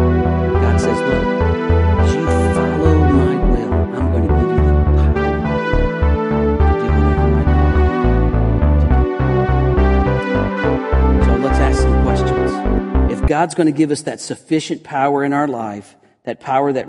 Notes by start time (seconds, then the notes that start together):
Already playing: E2 E3 G3 B3 E4 F#4 B4
0.25 E2
0.54 E2 G4
0.83 E2 B4
1.12 E1
1.40 E2 A4
1.69 E2
1.98 E2 D4 G4
2.27 E2
2.56 E2
2.85 E2 F#4
3.14 E2
3.42 E1
3.71 E2
4.00 E2
4.29 D2 A3 F#4
4.58 D2
4.87 D2
5.15 D2 G4
5.44 D2 B4
5.73 D1
6.02 D2 A4
6.31 D2
6.59 D2 B3 G4
6.89 D2
7.17 D2
7.46 D2 F#4
7.75 D2
8.04 A1
8.33 A1
8.62 D2
8.90 C2 G3 C4 F#4
9.19 C2
9.48 C2
9.77 C2 G4
10.06 C2 B4
10.35 G1
10.57 B4
10.64 C2 A4
10.93 C2
11.21 C2 G4
11.50 C2
11.79 C2
12.08 C2 F#4
12.37 C2
12.65 G1
12.95 C2
13.23 C2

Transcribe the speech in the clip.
God says, look, as you follow my will, I'm going to give you the power to do whatever I call you to do. So let's ask some questions. If God's going to give us that sufficient power in our life, that power that